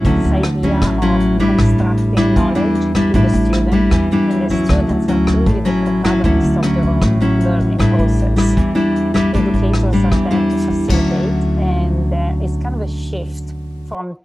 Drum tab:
CC |--------|--------|--------|--------|
HH |xxxxxxxx|xxxxxxxx|xxxxxxxx|xxxxxxxx|
SD |--r-r---|r--r---r|--r-r---|r--r---r|
BD |o--oo--o|o--oo--o|o--oo--o|o--oo--o|

CC |--------|--------|--------|x-------|
HH |xxxxxxxx|xxxxxxxx|xxxxxxxx|--------|
SD |--r-r---|r--r---r|--r-r---|--------|
BD |o--oo--o|o--oo--o|o--oo--o|o-------|

CC |--------|
HH |--------|
SD |--------|
BD |--------|